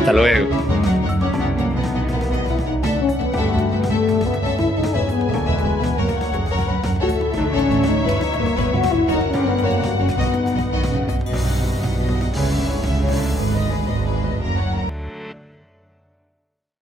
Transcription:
Already playing: cello section E4, viola section F#4
0.15 double bass section C#2, cello section C#4, violin section G#4 C#5 E5, viola section A#4
0.32 double bass section C#2, violin section G#4 C#5 E5, viola section G#4
0.50 double bass section C#2, viola section E4, violin section G#4 C#5 E5
0.67 double bass section F#1, timpani F#2, cello section G#3, viola section D#4, violin section A#4 C#5 F#5
0.85 double bass section F#1, cello section F#3, violin section A#4 C#5 F#5
1.03 double bass section F#1, violin section A#4 C#5 F#5
1.21 double bass section F#1, viola section C#4, cello section C#4, violin section A#4 C#5 F#5
1.39 double bass section F#1, cello section B3, violin section A#4 C#5 F#5
1.57 double bass section F#1, cello section A#3, violin section A#4 C#5 F#5
1.75 double bass section B1, cello section B3, viola section D#4, violin section B4 D#5 F#5
1.94 double bass section B1, violin section B4 D#5 F#5
2.11 double bass section B1, french horn section A#3, violin section B4 D#5 F#5
2.29 double bass section B1, french horn section B3, violin section D#5 F#5
2.47 double bass section B1, french horn section E4, violin section B4 F#5
2.66 double bass section B1, french horn section D#4, violin section A#4 F#5
2.83 cello section D2, double bass section D2, french horn section D4, violin section A4 E5 F#5
3.02 french horn section C#4
3.19 cello section D2, double bass section D2, french horn section B3, violin section A4 E5
3.36 cello section D2, double bass section D2, french horn section A3, viola section F#4, violin section A4 E5
3.53 cello section D2, double bass section D2, violin section A4 E5
3.72 cello section D2, double bass section D2, french horn section B3, violin section A4 E5
3.88 cello section C#2, double bass section C#2, french horn section A3, violin section A4 E5, viola section A4
4.24 cello section C#2, double bass section C#2, french horn section B3, violin section A4 E5
4.42 double bass section C#2, cello section C#2, french horn section C#4, violin section A4 E5, viola section A4
4.58 cello section C#2, double bass section C#2, french horn section E4, violin section A4 E5
4.76 cello section C#2, double bass section C#2, french horn section D#4, violin section A4 E5
4.93 double bass section E1, cello section E2, french horn section C#4, viola section G#4, violin section B4 E5 G#5
5.12 french horn section B3
5.29 double bass section E1, cello section E2, french horn section A#3, violin section B4 E5
5.46 double bass section E1, cello section E2, french horn section G#3, violin section B4 E5, viola section B4
5.63 double bass section E1, cello section E2, violin section B4 E5
5.80 double bass section E1, cello section E2, french horn section B3, violin section B4 E5
5.98 double bass section F#1, cello section F#2, french horn section A#3, violin section A#4 C#5 F#5, viola section A#4
6.16 viola section C#5
6.32 double bass section F#1, cello section F#2, viola section G#4, violin section A#4 C#5
6.50 double bass section F#1, cello section F#2, violin section A#4 C#5, viola section A#4
6.67 double bass section F#1, cello section F#2, violin section A#4 C#5, viola section B4
6.83 double bass section F#1, cello section F#2, viola section A#4, violin section A#4 C#5
7.00 double bass section A1, cello section A2, french horn section F#4, violin section A4 C#5 E5, viola section A4
7.19 french horn section E4
7.36 double bass section A1, cello section A2, french horn section D#4, violin section A4 C#5
7.52 double bass section A1, cello section A2, french horn section C#4, violin section A4 C#5, viola section C#5
7.70 double bass section A1, cello section A2, violin section A4 C#5
7.86 double bass section A1, cello section A2, french horn section D#4, violin section A4 C#5
8.03 double bass section G1, cello section G2, french horn section E4, violin section B4
8.23 french horn section D#4
8.39 double bass section G1, cello section G2, french horn section A#3, violin section B4
8.56 double bass section G1, cello section G2, french horn section B3, violin section B4
8.73 double bass section G1, cello section G2, french horn section F#4, violin section B4
8.91 double bass section G1, cello section G2, french horn section E4, violin section B4
9.08 double bass section F#1, cello section F#2, french horn section D#4, violin section F#4 C#5 F#5, viola section A#4
9.28 french horn section C#4
9.44 double bass section F#1, cello section F#2, french horn section B3, violin section F#4 C#5
9.62 double bass section F#1, cello section F#2, french horn section A#3, viola section F#4, violin section F#4 C#5
9.80 double bass section F#1, cello section F#2, violin section F#4 C#5
9.98 double bass section F#1, cello section F#2, french horn section C#4, violin section F#4 C#5
10.17 double bass section B1, cello section B2, french horn section B3, viola section D#4, violin section F#4 D#5
10.53 double bass section B1, cello section B2, violin section F#4 D#5
10.71 double bass section B1, cello section D#3, violin section F#4 D#5
10.89 double bass section B1, cello section C#3, violin section F#4 D#5
11.07 double bass section B1, cello section B2, violin section F#4 D#5
11.26 double bass section B1, cello section B2, viola section F#4, violin section B4 D#5, triangle
11.45 viola section D#4, violin section D#5 F#5
11.62 viola section F#4, violin section B4 D#5
11.80 double bass section B1, cello section B2, viola section D#4, violin section D#5 F#5
11.98 viola section F#4, violin section B4 D#5
12.15 viola section D#4, violin section D#5 F#5
12.32 double bass section C#2, cello section C#3, viola section E4, violin section G#4 C#5
12.50 viola section C#4, violin section E4 E5
12.66 viola section E4, violin section G#4 C#5
12.83 double bass section C#2, cello section C#3, viola section C#4, violin section E4 E5
13.01 viola section E4, violin section G#4 C#5
13.18 viola section C#4, violin section E4 E5
13.35 double bass section G#1, cello section G#2, viola section G#3, violin section G#4 B4
13.52 viola section B3, violin section B4 D#5
13.69 viola section G#3, violin section G#4 B4
13.87 double bass section G#1, cello section G#2, viola section B3, violin section B4 D#5
14.04 viola section G#3, violin section G#4 B4
14.22 viola section B3, violin section B4 D#5
14.40 double bass section F#1, cello section F#2, viola section A#3, violin section A#4 A#5
14.58 viola section C#4, violin section C#5 F#5
14.77 viola section A#3, violin section A#4 A#5

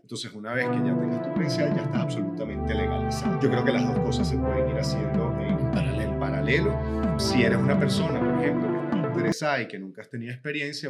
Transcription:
0.53 analog synth pad D3 F3 E4, analog polysynth B3
1.36 mid tom
1.72 mid tom
1.95 mid tom
2.42 analog synth pad D2 B2 A3 G4
3.25 mid tom
3.37 analog polysynth B3
3.96 mid tom
4.20 mid tom
4.31 analog synth pad C3 G3 E4, analog polysynth C4
5.14 mid tom
5.49 mid tom
5.73 mid tom
6.20 analog synth pad A3
7.03 mid tom
7.15 analog polysynth G3
7.74 mid tom
7.98 mid tom
8.09 analog synth pad D3 F3, analog polysynth B3, synth arpeggio sound A4
8.21 synth arpeggio sound F4
8.33 synth arpeggio sound E4
8.45 synth arpeggio sound D4
8.57 synth arpeggio sound E4
8.69 synth arpeggio sound F4
8.80 synth arpeggio sound E4
8.92 synth arpeggio sound D4, mid tom
9.04 synth arpeggio sound A4
9.16 synth arpeggio sound F4
9.27 synth arpeggio sound E4, mid tom

